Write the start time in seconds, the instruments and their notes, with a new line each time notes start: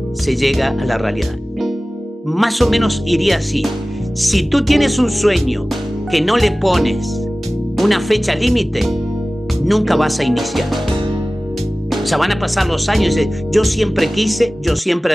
Already playing: fingered electric bass B1, fm electric piano G#3 B3 D#4 F4 G#4 A#4
0.19 fingered electric bass A1, kick, closed hi-hat
0.53 fingered electric bass G#1, fm electric piano G#3 B3 D#4 F4 A#4, kick, closed hi-hat
1.22 fingered electric bass A#1, kick, closed hi-hat
1.57 fm electric piano G#3 B3 D#4 F4 A#4
2.61 fingered electric bass F#1, fm electric piano G#3 C#4 D#4 F#4 A#4, kick, closed hi-hat
3.30 fingered electric bass G#1, closed hi-hat
3.64 fm electric piano G#3 C#4 D#4 F#4 A#4, snare, closed hi-hat
4.00 fingered electric bass A#1
4.33 fingered electric bass G1, kick, closed hi-hat
4.67 fingered electric bass F#1, fm electric piano G#3 C#4 D#4 F#4 G4, kick, closed hi-hat
4.77 fm electric piano G#4
5.36 fingered electric bass G#1, kick, closed hi-hat
5.71 fm electric piano G#3 C#4 D#4 F#4 A#4, snare, closed hi-hat
6.07 fm electric piano F#5
6.40 fingered electric bass A1, fm electric piano G#5, kick, closed hi-hat
6.74 fingered electric bass G#1, fm electric piano G#3 B3 D#4 F4, kick, closed hi-hat
6.78 fm electric piano A#4
7.43 fingered electric bass A#1, closed hi-hat
7.77 fm electric piano G#3 B3 D#4 F4 A#4, snare, closed hi-hat
8.15 fingered electric bass B1
8.47 fingered electric bass A1, kick, closed hi-hat
8.81 fingered electric bass G#1, fm electric piano G#3 B3 D#4 F4 A#4, kick, closed hi-hat
9.50 fingered electric bass A#1, kick, closed hi-hat
9.85 fm electric piano G#3 B3 D#4 F4 A4
9.95 fm electric piano A#4
10.21 fm electric piano F5 G#5
10.37 fm electric piano C#5 F5, snare
10.55 fingered electric bass G1, snare
10.72 fm electric piano B4 D#5, snare
10.88 fingered electric bass F#1, fm electric piano G#3 C#4 D#4 F#4 A#4, kick, splash
11.57 fingered electric bass G#1, closed hi-hat
11.91 fm electric piano G#3 C#4 D#4 F#4 G#4, snare, closed hi-hat
12.28 fingered electric bass A#1
12.61 fingered electric bass G1, kick, closed hi-hat
12.94 fingered electric bass F#1, fm electric piano G#3 C#4 D#4 F#4 A#4, kick, closed hi-hat
13.63 fingered electric bass G#1, kick, closed hi-hat
13.99 fm electric piano G#3 C#4 D#4 F#4 A#4, snare, closed hi-hat
14.67 fingered electric bass A1, kick, closed hi-hat